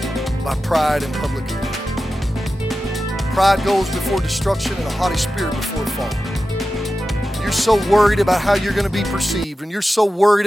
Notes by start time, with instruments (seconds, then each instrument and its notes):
Already playing: fingered electric bass A1, analog synth pad A3 G4 C5
0.02 analog synth lead E4, snare, closed hi-hat, tambourine
0.15 analog synth lead C4, snare, tambourine
0.26 fingered electric bass A1, analog synth lead C4, kick, closed hi-hat, tambourine
0.40 tambourine
0.51 kick, closed hi-hat, tambourine
0.64 fingered electric bass A1, closed hi-hat, tambourine
0.76 snare, clap, closed hi-hat, tambourine
0.89 fingered electric bass A1, snare, tambourine
1.00 snare, closed hi-hat, tambourine
1.13 analog synth lead G3, brass ensemble C4 E4 G4 B4, closed hi-hat, tambourine
1.24 fingered electric bass A1, analog synth lead C4, kick, closed hi-hat, tambourine
1.38 tambourine
1.48 brass ensemble C4 E4 G4 D5, analog synth lead E4, closed hi-hat, tambourine
1.62 fingered electric bass G1, analog synth lead G4, snare, tambourine
1.73 analog synth lead D4, clap, closed hi-hat, tambourine
1.86 fingered electric bass E1, analog synth lead C4, closed hi-hat, tambourine
1.97 analog synth lead A3, snare, closed hi-hat, tambourine
2.10 snare, tambourine
2.22 fingered electric bass A1, analog synth pad E5, kick, closed hi-hat, tambourine
2.35 analog synth lead A3, snare, tambourine
2.46 kick, closed hi-hat, tambourine
2.59 fingered electric bass A1, analog synth lead A4, tambourine
2.71 snare, clap, closed hi-hat, tambourine
2.84 fingered electric bass A1, snare, tambourine
2.95 closed hi-hat, tambourine
3.08 brass ensemble C4 E4 G4 B4, tambourine
3.19 fingered electric bass A1, analog synth lead C4, kick, closed hi-hat, tambourine
3.33 snare, tambourine
3.44 brass ensemble C4 E4 G4 D5, closed hi-hat, tambourine
3.56 fingered electric bass G1, analog synth lead A3, snare, tambourine
3.68 snare, clap, open hi-hat, tambourine
3.81 fingered electric bass A1, analog synth lead G4, tambourine
3.93 analog synth lead E4, snare, closed hi-hat, tambourine
4.06 analog synth lead C4, snare, tambourine
4.17 fingered electric bass A1, analog synth lead C4, kick, closed hi-hat, tambourine
4.30 tambourine
4.41 kick, closed hi-hat, tambourine
4.54 fingered electric bass A1, closed hi-hat, tambourine
4.65 snare, clap, closed hi-hat, tambourine
4.78 fingered electric bass A1, snare, tambourine
4.89 snare, closed hi-hat, tambourine
5.03 analog synth lead G3, brass ensemble C4 E4 G4 B4, closed hi-hat, tambourine
5.14 fingered electric bass A1, analog synth lead C4, kick, closed hi-hat, tambourine
5.27 tambourine
5.38 brass ensemble C4 E4 G4 D5, analog synth lead E4, closed hi-hat, tambourine
5.51 fingered electric bass G1, analog synth lead A3, snare, tambourine
5.62 analog synth lead A3, clap, closed hi-hat, tambourine
5.76 fingered electric bass A1, analog synth lead G4, closed hi-hat, tambourine
5.87 analog synth lead G4, snare, closed hi-hat, tambourine
6.00 snare, tambourine
6.11 fingered electric bass A1, kick, closed hi-hat, tambourine
6.24 analog synth lead A3, snare, tambourine
6.35 kick, closed hi-hat, tambourine
6.49 fingered electric bass A1, analog synth lead A4, tambourine
6.61 snare, clap, closed hi-hat, tambourine
6.74 fingered electric bass A1, snare, tambourine
6.85 closed hi-hat, tambourine
6.98 brass ensemble C4 E4 G4 B4, tambourine
7.09 fingered electric bass A1, analog synth lead C4, kick, closed hi-hat, tambourine
7.22 snare, tambourine
7.34 brass ensemble C4 E4 G4 D5, closed hi-hat, tambourine
7.46 fingered electric bass G1, analog synth lead A3, snare, tambourine
7.58 snare, clap, open hi-hat, tambourine
7.71 fingered electric bass A1, analog synth lead G4, tambourine
7.82 analog synth lead E4, snare, closed hi-hat, tambourine
7.96 analog synth lead C4, snare, tambourine
8.06 fingered electric bass A1, analog synth lead C4, kick, closed hi-hat, tambourine
8.20 tambourine
8.31 snare, closed hi-hat, tambourine
8.44 fingered electric bass A1, snare, tambourine
8.55 clap, closed hi-hat, tambourine
8.69 fingered electric bass A1, snare, tambourine
8.80 kick, closed hi-hat, tambourine
8.92 analog synth lead G3, brass ensemble C4 E4 G4 B4, snare, tambourine
9.04 fingered electric bass A1, analog synth lead C4, closed hi-hat, tambourine
9.17 tambourine
9.28 analog synth lead E4, closed hi-hat, tambourine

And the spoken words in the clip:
by pride and public opinion. Pride goes before destruction, and a haughty spirit before a fall when you're so worried about how you're going to be perceived, when you're so worried